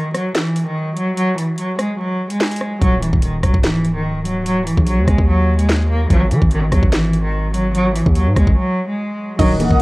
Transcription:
0.00 0.12 D#3 medium
0.14 0.32 F#3 medium
0.14 cross-stick medium
0.14 closed hi-hat medium
0.35 0.65 E3 medium
0.35 snare loud
0.35 clap loud
0.35 closed hi-hat medium
0.56 closed hi-hat medium
0.66 0.95 D#3 medium
0.96 1.14 F#3 medium
0.96 closed hi-hat medium
1.17 1.35 F#3 loud
1.17 closed hi-hat medium
1.38 1.56 E3 medium
1.38 closed hi-hat medium
1.58 1.76 F#3 medium
1.58 closed hi-hat medium
1.79 1.97 G#3 medium
1.79 cross-stick loud
1.79 closed hi-hat medium
1.99 2.29 F#3 medium
2.30 2.79 G#3 medium
2.30 closed hi-hat medium
2.40 snare loud
2.40 clap loud
2.40 closed hi-hat soft
2.46 closed hi-hat medium
2.51 closed hi-hat medium
2.56 closed hi-hat medium
2.61 cross-stick medium
2.82 3.12 D#1 loud
2.82 2.99 F#3 loud
2.82 kick loud
2.82 closed hi-hat medium
3.02 3.20 E3 medium
3.02 closed hi-hat medium
3.13 3.42 D#1 loud
3.13 kick medium
3.22 3.40 D#3 medium
3.22 closed hi-hat medium
3.43 3.53 D#1 loud
3.43 3.61 F#3 medium
3.43 kick medium
3.43 cross-stick medium
3.43 closed hi-hat medium
3.54 4.73 C#1 loud
3.54 kick medium
3.63 3.93 E3 medium
3.63 snare loud
3.63 clap medium
3.63 closed hi-hat medium
3.85 closed hi-hat medium
3.95 4.24 D#3 medium
4.25 4.43 F#3 medium
4.25 closed hi-hat medium
4.46 4.64 F#3 loud
4.46 closed hi-hat medium
4.66 4.84 E3 medium
4.66 closed hi-hat medium
4.77 4.99 A#1 loud
4.77 kick medium
4.87 5.05 F#3 medium
4.87 closed hi-hat medium
4.98 5.07 D#2 loud
5.08 5.18 D#2 loud
5.08 5.25 G#3 medium
5.08 kick loud
5.08 cross-stick medium
5.08 closed hi-hat medium
5.18 6.07 D#2 loud
5.18 kick medium
5.28 5.58 F#3 loud
5.59 5.88 G#3 medium
5.59 closed hi-hat medium
5.69 snare loud
5.69 clap medium
5.69 closed hi-hat medium
5.90 6.08 A#3 medium
6.10 6.32 G#1 loud
6.10 6.28 F#3 loud
6.10 kick loud
6.10 closed hi-hat medium
6.31 6.41 D#3 loud
6.31 6.49 E3 medium
6.31 closed hi-hat medium
6.42 6.71 G#1 loud
6.42 kick medium
6.51 6.69 D#3 medium
6.51 closed hi-hat medium
6.72 6.82 D#2 loud
6.72 6.90 F#3 medium
6.72 kick medium
6.72 cross-stick loud
6.72 closed hi-hat medium
6.83 8.02 G#1 loud
6.83 kick medium
6.92 7.22 E3 medium
6.92 snare loud
6.92 clap loud
6.92 closed hi-hat medium
7.13 closed hi-hat medium
7.24 7.52 D#3 medium
7.54 7.72 F#3 medium
7.54 closed hi-hat medium
7.75 7.92 F#3 loud
7.75 closed hi-hat medium
7.95 8.13 E3 medium
7.95 closed hi-hat medium
8.06 8.28 D#2 loud
8.06 kick medium
8.15 8.34 F#3 medium
8.15 closed hi-hat medium
8.27 8.36 G#2 loud
8.36 8.47 D#2 loud
8.36 8.54 G#3 medium
8.36 kick medium
8.36 cross-stick loud
8.36 closed hi-hat medium
8.47 8.56 G#1 loud
8.47 kick medium
8.57 8.86 F#3 medium
8.88 9.36 G#3 medium
9.39 9.69 D#1 loud
9.39 9.81 D#3 medium
9.39 9.57 F#3 loud
9.39 9.81 A#4 medium
9.39 9.78 D#5 loud
9.39 9.81 D#5 medium
9.39 9.81 F#5 medium
9.39 9.81 D#6 medium
9.39 kick loud
9.39 closed hi-hat medium
9.39 crash loud
9.59 9.77 E3 medium
9.59 9.81 A#3 medium
9.59 closed hi-hat medium
9.71 9.81 D#1 loud
9.71 kick medium

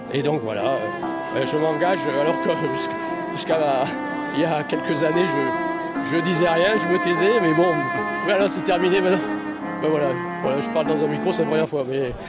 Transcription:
0.00 0.99 A#1 medium
0.00 1.05 A#1 medium
0.00 1.06 F2 soft
0.00 0.63 A#3 medium
0.00 1.06 C4 soft
0.00 0.62 F4 soft
0.20 0.87 A#4 soft
0.62 1.03 F4 medium
0.62 1.02 F4 medium
1.02 3.46 C2 medium
1.02 5.97 C2 medium
1.02 3.52 E4 loud
1.44 2.10 C4 soft
1.86 2.51 G2 soft
2.26 2.92 C4 soft
2.67 3.34 G4 soft
3.08 3.75 F3 medium
3.50 5.91 C2 medium
3.50 4.74 D4 loud
3.91 4.57 C4 medium
4.32 4.98 G2 medium
4.73 5.39 C4 medium
4.73 5.97 E4 loud
5.14 5.79 G4 medium
5.54 5.95 F3 medium
5.95 8.35 C#2 medium
5.95 10.89 C#2 medium
5.95 8.41 F4 loud
6.35 7.00 G#3 medium
6.75 7.41 G#2 medium
7.16 7.82 G#3 medium
7.56 8.22 F4 medium
7.98 8.63 G#3 medium
8.39 10.83 C#2 medium
8.39 9.63 D#4 loud
8.80 9.46 G#2 medium
9.22 9.88 G#3 medium
9.63 10.28 G#2 medium
9.63 10.47 F3 loud
10.03 10.70 F4 medium
10.44 10.87 G#3 medium
10.44 10.88 A#3 loud
10.85 11.65 D2 medium
10.85 11.65 A3 loud
11.28 11.65 F3 medium

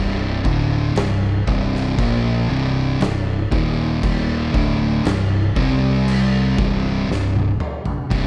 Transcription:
0.00 0.41 C1 loud
0.00 0.43 C2 loud
0.00 0.44 G2 loud
0.00 0.44 C3 loud
0.45 0.93 D1 loud
0.45 0.95 D2 loud
0.45 0.95 A2 loud
0.45 0.95 D3 loud
0.45 kick loud
0.96 1.44 C1 medium
0.96 1.37 C2 medium
0.96 1.37 G2 medium
0.96 snare loud
0.96 crash medium
1.47 1.95 C1 loud
1.47 1.97 C2 medium
1.47 1.97 G2 loud
1.47 1.97 C3 loud
1.47 kick loud
1.75 snare soft
1.98 2.46 A#1 loud
1.98 2.48 A#2 loud
1.98 2.48 F3 loud
1.98 2.49 A#3 loud
1.98 kick loud
1.98 crash medium
2.48 2.97 C1 medium
2.48 2.99 C2 loud
2.48 2.99 G2 loud
2.48 2.99 C3 loud
3.00 3.48 C1 medium
3.00 3.41 C2 medium
3.00 3.41 G2 medium
3.00 snare loud
3.00 crash medium
3.51 4.50 D#1 loud
3.51 4.52 D#2 medium
3.51 4.52 A#2 loud
3.51 4.53 D#3 loud
3.51 kick loud
4.03 kick loud
4.03 crash medium
4.53 5.02 D1 loud
4.53 5.03 D2 loud
4.53 5.03 A2 loud
4.53 5.04 D3 loud
4.53 kick loud
5.04 5.53 C1 medium
5.04 5.45 C2 medium
5.04 5.46 G2 medium
5.04 snare loud
5.04 crash medium
5.56 6.54 C2 loud
5.56 6.56 C3 medium
5.56 6.57 G3 medium
5.56 6.57 C4 loud
5.56 kick loud
6.08 crash medium
6.57 7.06 C1 loud
6.57 7.07 C2 loud
6.57 7.08 G2 medium
6.57 7.08 C3 loud
6.57 kick loud
7.08 7.57 C1 medium
7.08 7.50 C2 medium
7.08 7.50 G2 medium
7.08 snare medium
7.35 high tom medium
7.60 mid tom loud
7.85 floor tom loud
8.10 8.27 C1 loud
8.10 8.27 C2 loud
8.10 8.27 G2 loud
8.10 8.27 C3 loud
8.10 kick loud
8.10 crash medium

